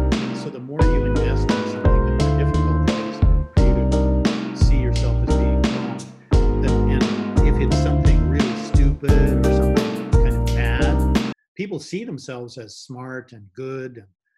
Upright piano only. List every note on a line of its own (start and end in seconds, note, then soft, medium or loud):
0.79 1.11 B4 loud
1.16 1.47 A#4 medium
1.50 1.81 B4 medium
1.85 2.84 C5 medium
2.88 3.19 C5 medium
9.09 9.40 A4 medium
9.44 9.75 G4 loud
9.74 10.07 A4 medium
10.14 11.12 A#4 medium